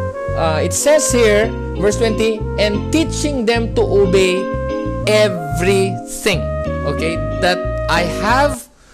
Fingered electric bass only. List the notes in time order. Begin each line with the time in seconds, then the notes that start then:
0.28 F#1
0.44 F#2
1.10 B1
1.43 C2
1.92 A#1
2.40 C2
2.73 F1
3.06 A1
3.55 A#1
3.71 G#1
3.87 A1
4.03 A#1
4.53 C2
4.85 A#1
5.01 A#2
5.51 A#1
5.67 A#2
6.33 D2
6.66 D#2
7.15 G#1
7.64 A#1
7.96 G#1
8.29 A#1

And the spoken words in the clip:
uh, it says here, verse 20, and teaching them to obey everything, okay, that I have